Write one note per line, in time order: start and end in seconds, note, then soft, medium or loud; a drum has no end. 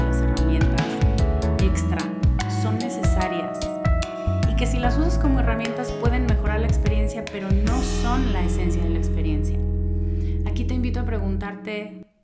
0.00 0.30 B1 loud
0.00 1.68 B2 medium
0.00 0.37 E3 medium
0.00 0.97 A3 medium
0.00 0.20 B3 medium
0.00 0.60 C#4 medium
0.00 0.97 C#4 medium
0.00 0.78 E4 medium
0.00 0.79 B4 loud
0.21 0.77 A3 medium
0.37 0.57 B1 loud
0.37 1.18 E3 medium
0.37 closed hi-hat medium
0.61 0.75 B2 loud
0.61 1.01 C#4 medium
0.61 kick medium
0.61 cross-stick medium
0.78 1.41 A3 medium
0.78 1.96 B3 soft
0.78 1.17 A4 medium
0.78 1.17 F#5 medium
0.78 snare loud
0.78 closed hi-hat medium
1.01 1.15 G#2 loud
1.01 1.69 C#4 medium
1.01 kick medium
1.18 1.38 D2 loud
1.18 1.59 E3 medium
1.18 1.42 G#4 medium
1.18 1.41 E5 medium
1.18 kick medium
1.18 closed hi-hat medium
1.42 1.56 D#2 medium
1.42 1.68 A3 medium
1.42 1.81 E4 medium
1.42 1.81 C#5 medium
1.42 closed hi-hat soft
1.59 1.92 E2 loud
1.59 5.09 E3 medium
1.59 2.15 F#3 medium
1.59 2.16 G#3 soft
1.59 2.16 D#4 medium
1.59 kick medium
1.59 closed hi-hat medium
2.00 4.87 G#3 medium
2.00 closed hi-hat medium
2.23 2.37 B2 medium
2.23 kick medium
2.39 2.73 G#2 medium
2.39 3.20 F#4 medium
2.39 3.00 F#5 loud
2.39 finger snap loud
2.39 closed hi-hat medium
2.81 3.04 C#4 medium
2.81 closed hi-hat medium
3.03 3.18 E2 medium
3.03 3.61 D#4 medium
3.03 3.11 E5 medium
3.03 kick medium
3.20 4.01 F#4 medium
3.20 3.87 D#5 medium
3.20 closed hi-hat medium
3.62 4.87 D#4 medium
3.62 muted fingered electric bass stroke soft
3.62 closed hi-hat medium
3.85 3.99 E2 medium
3.85 4.86 E5 medium
3.85 kick medium
4.02 4.52 F#4 medium
4.02 finger snap loud
4.02 closed hi-hat medium
4.27 4.40 F#2 medium
4.43 4.76 A1 loud
4.43 4.82 A2 medium
4.43 5.00 D#3 medium
4.43 4.99 G#3 medium
4.43 5.00 B3 soft
4.43 5.00 C#4 soft
4.43 kick loud
4.43 closed hi-hat medium
4.83 5.49 A1 loud
4.83 7.67 A2 medium
4.83 5.46 C#5 medium
5.24 7.68 G#3 medium
5.47 5.65 C#5 medium
5.64 5.88 C#4 medium
5.64 6.82 G#4 medium
5.64 finger snap loud
5.88 6.45 D#4 medium
5.88 muted fingered electric bass stroke soft
6.05 6.38 B1 medium
6.05 6.85 C#4 medium
6.05 kick medium
6.29 kick medium
6.46 6.78 C#2 medium
6.46 7.27 D#4 medium
6.69 kick medium
6.86 7.05 A1 medium
6.86 7.67 C#4 medium
6.86 kick medium
7.27 7.69 D#4 medium
7.27 finger snap loud
7.50 7.67 B1 medium
7.50 kick medium
7.65 11.38 E1 medium
7.65 11.40 E3 medium
7.65 11.35 F#3 medium
7.65 11.43 G#3 medium
7.65 11.38 D#4 medium
7.65 kick medium
7.65 crash medium
7.69 11.45 D#4 medium
7.69 11.40 E4 medium
7.69 11.47 F#4 medium
7.69 11.42 G#4 medium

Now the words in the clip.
las herramientas extra son necesarias. Y que si las usas como herramientas pueden mejorar la experiencia, pero no son la esencia de la experiencia. Aquí te invito a preguntarte